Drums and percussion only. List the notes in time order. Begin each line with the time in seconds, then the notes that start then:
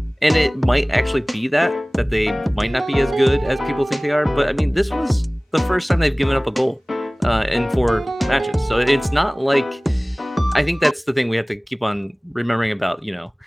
0.30 snare
0.63 kick
0.96 kick
1.29 cross-stick, snare
1.95 kick, closed hi-hat
2.46 kick
2.60 closed hi-hat
3.27 kick, closed hi-hat
3.92 cross-stick, snare, closed hi-hat
4.58 kick, closed hi-hat
5.10 kick
5.24 closed hi-hat
5.57 snare
5.90 kick, closed hi-hat
6.23 kick
6.56 cross-stick, snare, closed hi-hat
7.22 kick, closed hi-hat
7.74 kick
7.88 closed hi-hat
8.21 snare
8.54 kick, closed hi-hat
8.87 snare
9.05 kick
9.86 kick, closed hi-hat, crash
10.37 kick
10.52 closed hi-hat
10.85 snare